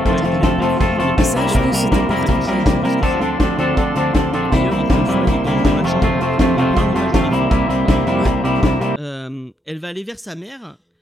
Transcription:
<<
  \new Staff \with { instrumentName = "Tonewheel organ" } { \time 4/4 \key c \mixolydian \tempo 4 = 161 << { r1 | r1 | c'''1~ | c'''1~ |
c'''2.~ c'''8 bes''8~ | bes''1 | } \\ { r1 | r1 | <a' d'' f''>1 | <bes' e'' g''>2.~ <bes' e'' g''>8 <a' c'' f''>8~ |
<a' c'' f''>2.~ <a' c'' f''>8 <g' c'' e''>8~ | <g' c'' e''>1 | } >> }
  \new Staff \with { instrumentName = "Clean electric guitar" } { \time 4/4 \key c \mixolydian <f a c' f' a'>8 <f a c' f' a'>8 <f a c' f' a'>8 <f a c' f' a'>8 <f a c' f' a'>8 <f a c' f' a'>8 <f a c' f' a'>8 <c g bes e' bes'>8 | <c g bes e' bes'>8 <c g bes e' bes'>8 <c g bes e' bes'>8 <c g bes e' bes'>8 <c g bes e' bes'>8 <c g bes e' bes'>8 <c g bes e' bes'>8 <c g bes e' bes'>8 | <d f c' d' a'>8 <d f c' d' a'>8 <d f c' d' a'>8 <d f c' d' a'>8 <d f c' d' a'>8 <d f c' d' a'>8 <d f c' d' a'>8 <d f c' d' a'>8 | <c g bes e'>8 <c g bes e'>8 <c g bes e'>8 <c g bes e'>8 <c g bes e'>8 <c g bes e'>8 <c g bes e'>8 <f, c f a c' f'>8 |
<f, c f a c' f'>8 <f, c f a c' f'>8 <f, c f a c' f'>8 <f, c f a c' f'>8 <f, c f a c' f'>8 <f, c f a c' f'>8 <f, c f a c' f'>8 <c g bes e'>8 | <c g bes e'>8 <c g bes e'>8 <c g bes e'>8 <c g bes e'>8 <c g bes e'>8 <c g bes e'>8 <c g bes e'>8 <c g bes e'>8 | }
  \new Staff \with { instrumentName = "Picked electric bass" } { \clef bass \time 4/4 \key c \mixolydian f,,8 f,,8 f,,8 f,,8 f,,8 f,,8 bes,,8 c,8 | c,8 c,8 c,8 f,8 c,8 c,8 c,8 c8 | d,8 d,8 d,8 d,8 d,8 d,8 d,8 bes,,8 | c,8 c,8 c,8 f,8 c,8 c,8 g,8 f,,8 |
f,,8 f,,8 f,,8 f,,8 f,,8 f,,8 f,,8 c,8 | c,8 c,8 c,8 f,8 c,8 c,8 c,8 c8 | }
  \new DrumStaff \with { instrumentName = "Drums" } \drummode { \time 4/4 <hh bd>8 hh8 <hh bd sn>8 hh8 <hh bd>8 hh8 <hh bd sn>8 hh8 | <hh bd>8 hh8 <hh bd sn>8 hh8 <hh bd>8 hh16 sn16 <hh bd sn>8 hh8 | <hh bd>8 hh8 <hh bd sn>8 hh8 <hh bd>8 hh8 <hh bd sn>8 hh8 | <hh bd>8 hh8 <hh bd sn>8 hh8 <hh bd>8 hh16 sn16 <hh bd sn>8 hh8 |
<hh bd>8 hh8 <hh bd sn>8 hh8 <hh bd>8 hh8 <hh bd sn>8 hh8 | <hh bd>8 hh8 <hh bd sn>8 hh8 <hh bd>8 hh16 sn16 <hh bd sn>8 hh8 | }
>>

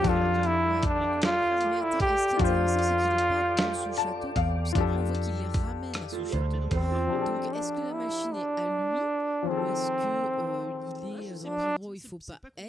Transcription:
<<
  \new Staff \with { instrumentName = "Tonewheel organ" } { \time 6/8 \key f \major \tempo 4. = 51 <a' d'' g'' d'''>2.~ | <a' d'' g'' d'''>2. | r2. | r2. |
r2. | }
  \new Staff \with { instrumentName = "Clean electric guitar" } { \time 6/8 \key f \major r2. | r2. | r4. r16 <f' a'>16 <a' c''>8 <a' c''>16 <f' a'>16~ | <f' a'>16 r2 r8. |
r2. | }
  \new Staff \with { instrumentName = "Grand piano" } { \time 6/8 \key f \major << { r2. | r2 a''8 f''8 | r2. | r2. |
r2. | } \\ { <f d' g' a'>2. | <d' f' g' c''>2. | <d' f' g' a'>2. | <f d' g' aes' a'>2. |
<ees f c' aes' a'>2. | } >> }
  \new Staff \with { instrumentName = "Trombone" } { \time 6/8 \key f \major f'8 e'8 d'8 f'8. e'16 g'8 | f'2~ f'8 r8 | r2 r8 c'8~ | c'8 d'8 e'8 d'4. |
c'2~ c'16 r16 d'8 | }
  \new Staff \with { instrumentName = "Fingered electric bass" } { \clef bass \time 6/8 \key f \major f,2. | f,2~ f,8 e,8 | f,2 d,8 e,8 | r2. |
r2. | }
  \new DrumStaff \with { instrumentName = "Drums" } \drummode { \time 6/8 <hh bd>8 hh8 <hh bd>8 <hh sn>8 hh8 <hh bd>8 | <hh bd>8 hh8 hh8 <hh sn>8 hh8 <hh bd>8 | <hh bd>8 hh8 <hh bd>8 <hh ss>8 hh8 <hh bd>8 | r4. r4. |
r4. r4. | }
>>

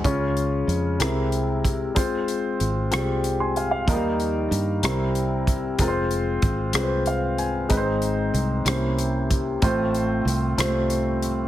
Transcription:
<<
  \new Staff \with { instrumentName = "Upright piano" } { \time 6/8 \key f \minor \tempo 4. = 63 << { r2. | r2 r16 <aes'' c'''>16 <f'' aes''>16 f''16~ | f''16 r2 r8. | r2 f''8 aes''8 |
r2. | r2. | } \\ { <aes des' f' des''>4 r8 <gis c' e' bes'>4 r8 | <aes c' f' c''>4 r8 <g aes c' f' g'>4 r8 | <f g bes ees' bes'>4 r8 <g c' e' bes'>4 r8 | <aes c' f' bes' c''>4 r8 <aes c' f' ces'' c''>4 r8 |
<aes c' ees' ces'' c''>4 r8 <bes des' e' c''>4 r8 | <a c' f' c''>4 r8 <g a c' f' c''>4 r8 | } >> }
  \new Staff \with { instrumentName = "Upright piano" } { \clef bass \time 6/8 \key f \minor des4. c4. | r2. | ees4. c4. | r2. |
aes,4. c4. | a,4. r4. | }
  \new Staff \with { instrumentName = "Fingered electric bass" } { \clef bass \time 6/8 \key f \minor des,4 f,8 c,4. | f,,4 aes,,8 c,4. | ees,4 g,8 c,4. | f,,4 aes,,8 c,4. |
aes,,4 c,8 c,4. | a,,4 c,8 c,4. | }
  \new DrumStaff \with { instrumentName = "Drums" } \drummode { \time 6/8 <hh bd>8 hh8 hh8 <hh ss>8 hh8 <hh bd>8 | <hh bd>8 hh8 hh8 <hh ss>8 hh8 hh8 | <hh bd>8 hh8 hh8 <hh ss>8 hh8 <hh bd>8 | <hh bd>8 hh8 <hh bd>8 <hh ss>8 hh8 hh8 |
<hh bd>8 hh8 hh8 <hh ss>8 hh8 <hh bd>8 | <hh bd>8 hh8 hh8 <hh ss>8 hh8 hh8 | }
>>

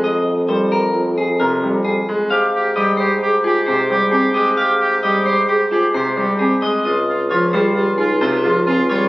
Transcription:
<<
  \new Staff \with { instrumentName = "Clean electric guitar" } { \time 5/4 \key aes \major \tempo 4 = 132 ees''8 r8 c''8 bes'8 r8 aes'8 bes'8 r8 aes'8 r8 | f''8 r8 ees''8 c''8 r8 aes'8 c''8 r8 aes'8 ees''8 | f''8 r8 ees''8 c''8 r8 aes'8 c''8 r8 aes'8 ees''8 | ees''8 r8 des''8 c''8 r8 aes'8 c''8 r8 aes'8 des''8 | }
  \new Staff \with { instrumentName = "Marimba" } { \time 5/4 \key aes \major r4 bes'8 r8 f'8 r8 bes'8 c'8 r4 | r4. c''8 aes'8 f'8 r8 c''8 c'8 r8 | r4. c''8 aes'8 f'8 r8 c''8 c'8 r8 | r4. aes'8 g'8 ees'8 r8 aes'8 c'8 r8 | }
  \new Staff \with { instrumentName = "Oboe" } { \time 5/4 \key aes \major r1 r4 | g'8 g'8 g'8 g'8 g'8 g'8 g'8 g'8 g'8 g'8 | g'8 g'8 g'8 g'8 g'8 g'8 g'8 g'8 g'8 r8 | f'8 f'8 f'8 f'8 f'8 f'8 f'8 f'8 f'8 f'8 | }
  \new Staff \with { instrumentName = "Grand piano" } { \clef bass \time 5/4 \key aes \major r4 g8 r4. c8 g8 r8 aes8 | r4 g8 r4. c8 g8 r8 aes8 | r4 g8 r4. c8 g8 r8 aes8 | r4 f8 g8 r4 c8 f8 r8 g8 | }
  \new Staff \with { instrumentName = "Bassoon" } { \clef bass \time 5/4 \key aes \major f,1~ f,4 | aes,1~ aes,4~ | aes,1~ aes,4 | des,1~ des,4 | }
>>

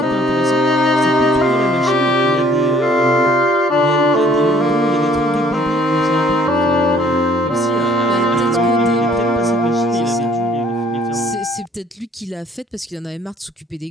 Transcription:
<<
  \new Staff \with { instrumentName = "Clarinet" } { \time 4/4 \key bes \major \tempo 4 = 64 c''4 ees''4 d''2~ | d''4. r8 c''4 c''4 | d''4 f''8 d''8 f''4 g''4 | }
  \new Staff \with { instrumentName = "Clarinet" } { \time 4/4 \key bes \major g'2 f'8 f'8 a'8 g'8 | f'4. r8 ees'2 | f'2.~ f'8 r8 | }
  \new Staff \with { instrumentName = "Tenor saxophone" } { \time 4/4 \key bes \major ees'4. f'8 g'8 r8 f'4 | d'8 a8 bes4 c'4 d'8 c'8 | c'4 bes2 r4 | }
  \new Staff \with { instrumentName = "Baritone saxophone" } { \clef bass \time 4/4 \key bes \major c2.~ c8 r8 | d2 ees4 f,4 | bes,2.~ bes,8 r8 | }
>>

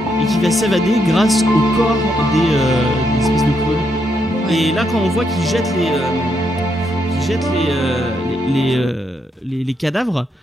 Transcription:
<<
  \new Staff \with { instrumentName = "Felt piano" } { \time 3/4 \key f \mixolydian \tempo 4 = 83 << { a''2 c'''4 | d'''4. a''4 r8 | c''4. d''8 ees''4 | f''2~ f''8 r8 | } \\ { d,8 <a a'>8 <f' a'>8 <a a'>8 <f' a'>8 <a a'>8 | d,8 <a a'>8 <f' a'>8 <a a'>8 <f' a'>8 <a a'>8 | f,8 <a a'>8 <f' a'>8 <a a'>8 <f' a'>8 <a a'>8 | f,8 <a a'>8 <f' a'>8 <a a'>8 <f' a'>8 <a a'>8 | } >> }
  \new Staff \with { instrumentName = "Violin section" } { \time 3/4 \key f \mixolydian a'2.~ | a'2. | a'2.~ | a'2~ a'8 r8 | }
  \new Staff \with { instrumentName = "Violin section" } { \time 3/4 \key f \mixolydian f'2.~ | f'2. | f'2.~ | f'2~ f'8 r8 | }
  \new Staff \with { instrumentName = "Viola section" } { \time 3/4 \key f \mixolydian a2.~ | a2. | a2.~ | a4 d'8 c'8 a8 g8 | }
  \new Staff \with { instrumentName = "Cello section" } { \clef bass \time 3/4 \key f \mixolydian d,2.~ | d,2. | f,2.~ | f,2~ f,8 r8 | }
>>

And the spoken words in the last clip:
et qui Mm. va s'évader grâce au corps des euh, des espèces de clones. Ouais. Et là, quand on voit qu'ils jettent les euh, qu'ils jettent les euh, les les, euh, les les cadavres,